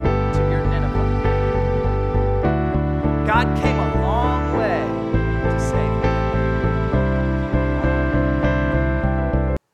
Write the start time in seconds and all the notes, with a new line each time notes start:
Already playing: D3
0.04 G1 G2 D3 A3 B3 G4 A4
0.33 G1 B3 G4 B4
0.64 G1 B3 G4 A4
0.93 G1 B3 G4 A4
1.23 G1 B3 G4 A4
1.53 F#1 B3 G4 A4
1.83 G1 B3 G4 A4
2.13 G1 B3 G4 A4
2.43 D2 A2 F#3 A3 D4 E4 F#4
2.73 D2 D4 E4 F#4
3.03 D2 D4 E4 A4
3.33 D2 D4 E4 F#4
3.63 D2 D4 E4 A4
3.93 C2 D4 E4 A4
4.22 D2 D4 E4 A4
4.52 A1 A2 C3 E3 G3 A3 C4 G4 A4
5.13 A1 C4 G4 C5
5.43 A1 C4 G4 A4
5.73 A1 C4 G4 A4
6.02 A1 C4 G4 A4
6.33 A1 C4 G4 C5
6.62 A1 C4 G4 A4
6.92 C2 C3 D3 G3 C4 D4 E4 C5
7.52 C2 D4 E4 C5
7.82 C2 D4 E4 C5
8.12 C2 D4 E4 C5
8.43 C2 D4 E4 C5
8.72 C2 D4 E4 C5
9.03 C2 D5 G5
9.18 B4 E5
9.32 C2 A4 D5
9.48 G4 C5